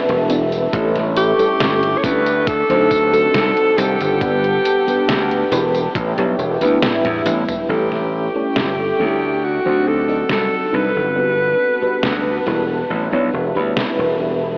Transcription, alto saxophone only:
1.17 G4
1.98 C#5
2.04 B4
2.47 A4
3.77 G4
6.83 E4
7.70 G4
9.45 F#4
9.88 A4
10.32 A4
10.75 B4

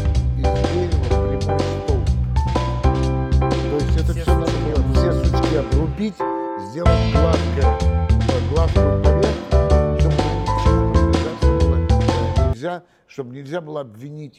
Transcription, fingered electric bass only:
Already playing: G1
0.16 B1
0.53 B1
0.63 F1
0.93 F#1
1.11 G1
1.40 F#1
1.89 G1
2.07 B1
2.45 B1
2.55 B1
2.84 C2
3.32 C2
3.80 B1
4.28 C2
4.47 A#1
4.76 B1
4.95 C2
5.24 B1
5.73 C2
6.86 A1
7.14 E2
7.63 D2
7.81 E2
8.10 A2
8.28 F1
8.57 F#1
8.76 G1
9.04 D2
9.52 C2
9.62 D2
9.71 D2
9.99 D3
10.18 G1
10.47 G#1
10.66 A1
10.95 E2
11.43 C2
11.51 D2
11.61 E2
11.90 A2
12.08 F1
12.37 F#1

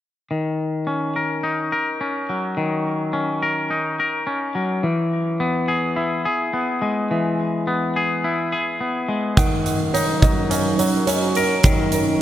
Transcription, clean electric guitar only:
0.31 D#3
0.87 C#4
1.16 A#4
1.43 D#4
1.72 A#4
2.01 C#4
2.29 F#3
2.57 D#3
3.13 C#4
3.43 A#4
3.70 D#4
4.00 A#4
4.27 C#4
4.55 F#3
4.83 E3
5.40 B3
5.68 G#4
5.96 E4
6.25 G#4
6.53 B3
6.82 G#3
7.11 E3
7.67 B3
7.96 G#4
8.24 E4
8.52 G#4
8.81 B3
9.08 G#3
9.37 D#3
9.94 D#4
10.22 F#3
10.50 C#4
10.79 F#3
11.08 C#4
11.37 A#4
11.65 D#3

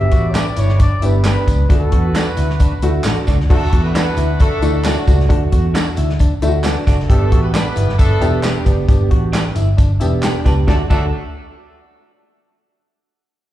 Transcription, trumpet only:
Already playing: E5
0.30 C#5
0.37 D5
0.59 C#5
0.82 D5
1.06 B4
1.28 B4
1.73 A4

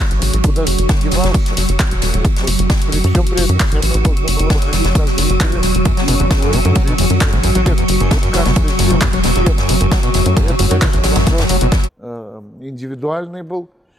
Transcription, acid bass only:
5.86 F#2
5.97 F#3
6.08 B2
6.20 E2
6.42 F#2
6.53 C#3
6.65 F#2
6.76 F#3
6.88 B2
6.99 E2
7.21 F#2
7.33 C#3
7.44 F#2
7.55 F#3
7.66 B2
7.78 E2
8.00 F#2
8.11 C#3
8.23 F#2
8.34 F#3
8.45 B2
8.56 E2
8.79 F#2
8.91 C#3
9.02 F#2
9.13 F#3
9.24 B2
9.36 E2
9.58 F#2
9.69 C#3
9.81 F#2
9.92 F#3
10.03 B2
10.14 E2
10.37 F#2
10.48 C#3
10.59 F#2
10.71 F#3
10.82 B2
10.93 E2
11.16 F#2
11.27 C#3
11.39 F#2
11.49 F#3
11.61 B2
11.72 E2

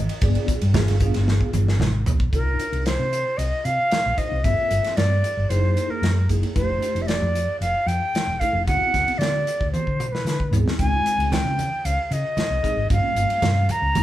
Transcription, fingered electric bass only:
0.22 G1
0.48 muted fingered electric bass stroke
0.62 G2
0.75 G1
1.15 G1
1.54 G1
1.81 G#1
2.06 B1
2.33 C2
2.72 C2
2.99 C3
3.38 C2
3.65 C3
3.92 muted fingered electric bass stroke
4.06 A#1
4.17 muted fingered electric bass stroke
4.31 C2
4.44 G1
4.58 muted fingered electric bass stroke
4.71 G1
4.97 G2
5.37 G1
5.50 F#1
5.63 F#2
5.89 muted fingered electric bass stroke
6.02 F#2
6.29 F#1
6.56 F1
6.82 muted fingered electric bass stroke
6.95 F1
7.22 F2
7.61 F1
7.86 F2
8.14 muted fingered electric bass stroke
8.27 E1
8.41 muted fingered electric bass stroke
8.53 F1
8.67 D2
8.81 muted fingered electric bass stroke
8.94 D2
9.08 muted fingered electric bass stroke
9.19 D3
9.61 D2
9.87 D3
10.12 muted fingered electric bass stroke
10.25 D3
10.51 G#2
10.79 C#2
11.18 C#2
11.45 C#3
11.85 C#2
12.11 C#3
12.38 muted fingered electric bass stroke
12.50 C2
12.64 muted fingered electric bass stroke
12.77 G#1
12.90 G1
13.04 muted fingered electric bass stroke
13.15 G1
13.42 G2
13.82 C#2
13.96 F#1

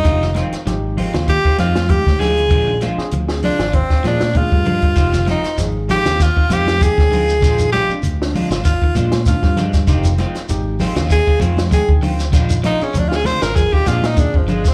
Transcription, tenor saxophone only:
Already playing: D#4
1.29 G4
1.59 F4
1.90 G4
2.20 G#4
3.44 D4
3.75 C4
4.07 D4
4.37 F4
5.30 D#4
5.91 G4
6.22 F4
6.52 G4
6.83 G#4
7.72 G4
8.65 F4
8.98 D4
9.27 F4
11.12 G#4
11.42 F4
11.73 G#4
12.66 D#4
12.83 C#4
12.98 D4
13.08 F4
13.15 G#4
13.26 C5
13.42 A#4
13.55 G#4
13.73 G4
13.87 F4
14.06 D#4
14.18 D4
14.37 F3
14.49 G#3
14.68 C4

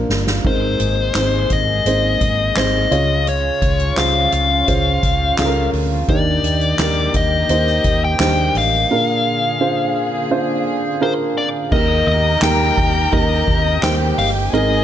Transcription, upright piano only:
Already playing: A#3 D4 F4 A#4 C5
0.45 G#2 C4 D#4 G#4 A#4
1.16 C4 D#4 G#4 C5
1.86 C4 D#4 G#4 C5
2.57 C4 D#4 G#4 C5
2.91 C#3 C#4 F4 G#4 C#5
3.97 C#4 F4 G#4 C5
4.68 C#4 F4 G#4 C5
5.39 C#4 F4 G#4 A4
5.45 A#4
6.09 D#3 D4 D#4 G4 A#4
6.80 D4 D#4 G4 A#4
7.50 A#3 D#4 G4 C5
8.20 D4 D#4 G4 C5
8.91 A#2 D4 F4 G#4 A#4
9.61 D4 F4 G#4 C5
10.31 D4 F4 G#4 C5
11.01 D4 F4 G#4 A#4
11.72 D#3 A#3 D#4 G4 A#4
12.42 A#3 D#4 G4 A#4
13.12 A#3 D#4 G4 A#4
13.83 A#3 D#4 G4 C5
14.53 G#2 C4 D#4 G#4 A#4

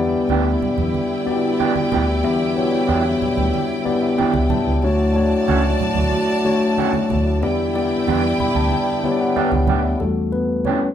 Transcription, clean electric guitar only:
0.30 E3 B3 D4 G4
1.59 E3 B3 D4 G4
1.92 E3 B3 D4 G4
2.87 E3 B3 D4 G4
4.18 E3 B3 D4 G4
5.48 F#3 A3 C#4 F#4
6.78 F#3 A3 C#4 F#4
8.07 G3 B3 D4 G4
9.36 G3 B3 D4 G4
9.68 G3 B3 D4 G4
10.66 E3 B3 D4 G4

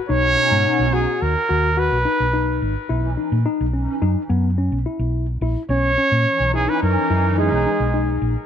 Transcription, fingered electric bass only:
0.10 B1
0.52 G#2
0.79 B1
1.22 D#2
1.50 D#2
1.92 B1
2.20 B1
2.62 G#1
2.90 B1
3.32 A#2
3.61 B1
4.02 F#2
4.30 F#2
4.72 B1
4.99 B1
5.41 A#1
5.69 B1
6.12 A#2
6.40 B1
6.83 F#2
7.10 F#2
7.52 B1
7.80 B1
8.22 A#1

